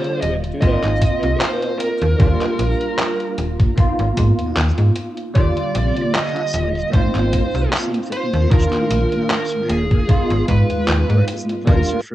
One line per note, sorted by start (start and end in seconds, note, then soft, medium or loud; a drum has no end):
0.00 0.55 D3 medium
0.00 0.54 G3 medium
0.00 0.54 A#3 medium
0.00 0.55 F4 medium
0.00 0.21 C5 loud
0.00 0.02 D5 loud
0.04 closed hi-hat soft
0.21 0.52 D#1 medium
0.21 0.32 D#5 loud
0.21 closed hi-hat medium
0.44 closed hi-hat soft
0.60 0.77 G#1 medium
0.60 2.12 A#3 medium
0.60 2.12 C4 medium
0.60 2.13 D#4 medium
0.60 2.13 F4 medium
0.60 1.43 D#5 loud
0.60 kick loud
0.60 closed hi-hat medium
0.83 1.11 G#1 medium
0.83 clap soft
0.83 closed hi-hat soft
1.01 kick medium
1.01 closed hi-hat medium
1.23 1.36 C2 medium
1.23 closed hi-hat soft
1.39 1.78 C5 loud
1.39 clap loud
1.39 closed hi-hat medium
1.62 closed hi-hat soft
1.79 3.33 A#4 medium
1.79 closed hi-hat loud
2.02 2.15 D#2 loud
2.02 closed hi-hat soft
2.18 2.35 D#2 medium
2.18 3.70 G3 medium
2.18 3.70 A#3 medium
2.18 3.71 D4 medium
2.18 3.71 F4 medium
2.18 kick loud
2.18 closed hi-hat medium
2.42 clap soft
2.42 closed hi-hat soft
2.59 2.75 A#1 medium
2.59 closed hi-hat medium
2.81 closed hi-hat soft
2.99 clap loud
2.99 closed hi-hat medium
3.20 closed hi-hat soft
3.38 3.68 D#1 medium
3.38 closed hi-hat medium
3.60 kick loud
3.60 closed hi-hat soft
3.76 5.28 A#3 medium
3.76 5.28 B3 medium
3.76 5.29 D#4 medium
3.76 5.29 F4 medium
3.76 kick loud
3.76 closed hi-hat medium
3.99 4.12 G#1 medium
3.99 closed hi-hat soft
4.17 4.33 G#2 loud
4.17 kick medium
4.17 closed hi-hat medium
4.39 4.53 D#2 soft
4.39 closed hi-hat soft
4.57 4.72 D#2 medium
4.57 clap loud
4.57 closed hi-hat medium
4.78 4.91 G#2 medium
4.78 closed hi-hat soft
4.96 closed hi-hat medium
5.17 closed hi-hat soft
5.34 5.51 D#2 loud
5.34 6.87 D3 medium
5.34 6.85 G3 medium
5.34 6.86 A#3 medium
5.34 6.87 F4 medium
5.34 6.14 D5 loud
5.34 kick loud
5.34 closed hi-hat medium
5.57 closed hi-hat soft
5.75 5.91 A#1 medium
5.75 closed hi-hat medium
5.96 closed hi-hat soft
6.14 6.89 D#5 loud
6.14 clap loud
6.14 closed hi-hat medium
6.36 closed hi-hat soft
6.54 6.83 D#1 medium
6.54 closed hi-hat medium
6.75 closed hi-hat soft
6.92 7.09 G#1 medium
6.92 8.43 A#3 medium
6.92 8.44 C4 medium
6.92 8.44 D#4 medium
6.92 8.45 F4 medium
6.92 7.69 C5 medium
6.92 kick loud
6.92 closed hi-hat medium
7.15 7.42 G#1 medium
7.15 clap soft
7.15 closed hi-hat soft
7.33 kick medium
7.33 closed hi-hat medium
7.54 7.67 C2 medium
7.54 closed hi-hat soft
7.72 clap loud
7.72 closed hi-hat medium
7.94 closed hi-hat soft
8.12 8.51 C5 loud
8.12 closed hi-hat medium
8.33 8.46 D#2 loud
8.33 closed hi-hat soft
8.49 8.67 D#2 loud
8.49 10.01 D#3 medium
8.49 10.02 A#3 medium
8.49 10.02 D4 medium
8.49 10.03 F4 medium
8.49 9.29 A#4 loud
8.49 kick loud
8.49 closed hi-hat medium
8.73 clap soft
8.73 closed hi-hat soft
8.91 9.06 A#1 medium
8.91 closed hi-hat medium
9.12 closed hi-hat soft
9.30 9.69 A#4 medium
9.30 clap loud
9.30 closed hi-hat medium
9.52 closed hi-hat soft
9.70 9.99 D#1 medium
9.70 10.45 G#4 medium
9.70 closed hi-hat medium
9.91 kick loud
9.91 closed hi-hat soft
10.07 11.59 G#3 medium
10.07 11.59 B3 medium
10.07 11.60 D#4 medium
10.07 11.60 F4 medium
10.07 kick loud
10.07 closed hi-hat medium
10.31 10.44 G#1 medium
10.31 closed hi-hat soft
10.48 10.64 G#2 loud
10.48 11.24 B4 medium
10.48 kick medium
10.48 closed hi-hat medium
10.70 10.85 D#2 soft
10.70 closed hi-hat soft
10.88 11.04 D#2 medium
10.88 clap loud
10.88 closed hi-hat medium
11.09 11.23 G#2 medium
11.09 closed hi-hat soft
11.28 closed hi-hat medium
11.49 closed hi-hat soft
11.65 11.83 D#2 loud
11.65 12.02 G3 medium
11.65 12.02 A#3 medium
11.65 12.02 D4 medium
11.65 12.02 F4 medium
11.65 12.02 A#4 medium
11.65 kick loud
11.65 closed hi-hat medium
11.89 closed hi-hat soft